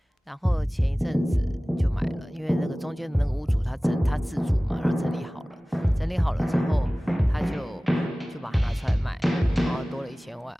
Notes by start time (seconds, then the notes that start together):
0.45 kick, closed hi-hat
0.79 kick, closed hi-hat
1.01 snare
1.13 snare, closed hi-hat
1.32 kick
1.47 closed hi-hat
1.69 snare
1.80 kick, closed hi-hat
2.02 snare
2.14 closed hi-hat
2.48 snare, closed hi-hat
2.81 closed hi-hat
3.15 kick, open hi-hat
3.48 kick, closed hi-hat
3.83 snare, closed hi-hat
4.02 kick
4.16 closed hi-hat
4.37 snare
4.49 kick, closed hi-hat
4.71 snare
4.83 snare, closed hi-hat
5.05 snare
5.17 closed hi-hat
5.51 closed hi-hat
5.72 snare
5.84 kick, closed hi-hat
6.18 kick, closed hi-hat
6.40 snare
6.52 snare, closed hi-hat
6.72 kick
6.86 closed hi-hat
7.07 snare
7.19 kick, closed hi-hat
7.41 snare
7.53 closed hi-hat
7.86 snare, closed hi-hat
8.20 closed hi-hat
8.54 kick, open hi-hat
8.88 kick, closed hi-hat
9.22 snare, closed hi-hat
9.42 kick
9.56 snare, closed hi-hat